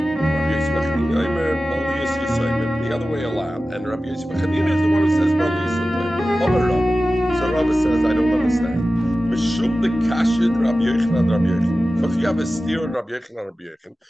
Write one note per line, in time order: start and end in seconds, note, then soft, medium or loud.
0.00 0.23 F2 soft
0.00 0.23 C4 soft
0.00 0.23 C#4 soft
0.00 0.18 D#4 soft
0.00 0.23 D#4 soft
0.00 0.23 F4 soft
0.19 2.24 D#2 soft
0.19 0.98 C#4 soft
0.46 0.88 D#4 soft
0.73 0.99 F4 soft
0.97 1.24 A#3 soft
0.97 1.40 D#4 soft
1.23 3.31 C#4 soft
1.23 1.66 F4 soft
1.50 1.92 C4 soft
1.77 2.03 C#4 soft
2.02 2.44 C4 soft
2.28 2.70 A#2 soft
2.54 2.96 D#4 soft
2.80 3.06 F4 soft
3.05 3.47 D#4 soft
3.32 3.73 F4 soft
3.57 3.98 C4 soft
3.83 4.09 C#4 soft
4.09 4.35 C4 soft
4.33 6.43 F#2 soft
4.33 5.40 D#4 medium
4.61 5.02 C#4 soft
4.86 5.13 D#4 soft
5.12 5.55 C#4 soft
5.38 6.21 F4 soft
5.38 5.82 F#4 soft
5.65 6.09 A#3 soft
5.92 6.20 C4 soft
6.19 6.47 A#3 soft
6.19 6.49 G#4 medium
6.47 8.69 B1 soft
6.47 7.31 F#4 soft
6.74 7.18 D#4 soft
7.01 7.29 F4 soft
7.29 7.74 D#4 soft
7.29 7.57 F4 soft
7.57 8.46 D#4 medium
7.57 8.03 F#4 soft
7.85 8.32 A#3 soft
8.14 8.43 B3 soft
8.43 8.73 A#3 soft
8.43 8.76 B3 soft
8.73 11.05 A#1 soft
8.73 12.86 A#3 soft
9.03 9.50 C#4 soft
9.32 9.62 D#4 soft
9.61 10.09 C#4 soft
9.91 10.39 D#4 soft
10.20 10.68 A#3 soft
10.50 10.80 C4 soft
10.80 11.27 A#3 soft
11.10 11.56 F2 soft
11.39 11.85 C#4 soft
11.68 11.97 D#4 soft
11.96 12.43 C#4 soft
12.25 12.73 D#4 soft
12.55 12.95 A#3 soft
12.85 12.95 C4 soft